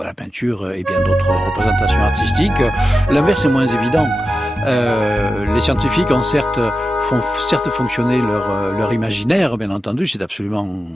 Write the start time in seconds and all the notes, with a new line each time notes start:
0.85 C#5
0.97 F#1
1.27 C#4 F#4 A#4 A#5
1.57 F#1 F#5
1.87 C#2 C#4 F#4 A#4 G#5
2.17 F#1 G#5
2.34 F#5
2.48 C#4 F#4 A#4 G#5
2.77 F#1 F#5
2.93 D#5
3.07 C#2 C#4 F#4 A#4 C#5
3.22 B4
3.37 G#1
3.67 D#4 G#4 B4 G#5
3.96 G#1 F#5
4.26 D#2 D#4 G#4 B4 G#5
4.56 G#1 G#5
4.70 D#5
4.86 D#4 G#4 B4 F#5
5.01 G#5
5.16 G#1
5.45 D#2 D#4 G#4 B4
5.75 G#1 D#4 G#4 B4